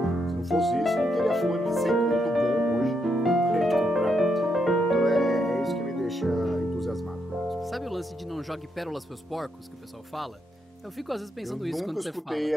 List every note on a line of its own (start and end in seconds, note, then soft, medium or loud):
0.00 0.36 F2 soft
0.00 0.27 F4 medium
0.51 1.40 F3 soft
0.51 0.85 F5 medium
0.74 1.11 A3 soft
0.86 0.97 E5 medium
0.97 1.34 C4 soft
0.97 1.20 D5 medium
1.19 1.43 A3 soft
1.19 1.31 C5 medium
1.30 1.42 E5 medium
1.41 1.87 F3 soft
1.41 1.77 D5 soft
1.65 1.86 A3 soft
1.65 1.87 D#4 soft
1.76 1.89 C5 medium
1.89 2.10 A#3 soft
1.89 2.12 A#4 medium
2.11 2.48 A#3 soft
2.11 2.34 D5 medium
2.35 2.71 D4 soft
2.35 3.03 D5 medium
2.57 2.80 A#3 soft
2.80 3.24 C3 soft
3.03 3.24 A#3 soft
3.03 3.24 E4 soft
3.25 4.17 F3 medium
3.25 3.60 F5 medium
3.50 3.86 A3 soft
3.61 3.72 D#5 medium
3.72 4.09 D#4 soft
3.72 3.95 D5 medium
3.96 4.33 A3 soft
3.96 4.07 C5 medium
4.07 4.19 D#5 medium
4.18 4.65 F3 soft
4.18 4.54 D5 medium
4.43 4.67 D#4 soft
4.55 4.67 C5 medium
4.67 5.65 F3 medium
4.67 4.91 A#4 medium
4.90 5.31 A#3 soft
4.90 5.14 C#5 medium
5.15 5.57 C#4 soft
5.15 5.94 C#5 medium
5.41 5.83 A#3 soft
5.67 6.20 F3 soft
5.95 6.22 C#4 soft
6.21 10.08 F2 soft
6.21 10.08 C3 soft
6.21 7.28 A4 soft
7.30 10.93 A4 soft
7.30 10.94 C5 soft
7.34 10.95 F5 soft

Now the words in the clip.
Se não fosse isso, não teria fone de 100 conto bom hoje pra gente comprar. Então é, é, é isso que me deixa entusiasmado, no caso. Sabe o lance de não jogue pérolas pros porcos que o pessoal fala? Eu fico às vezes pensando Eu isso nunca quando você escutei fala.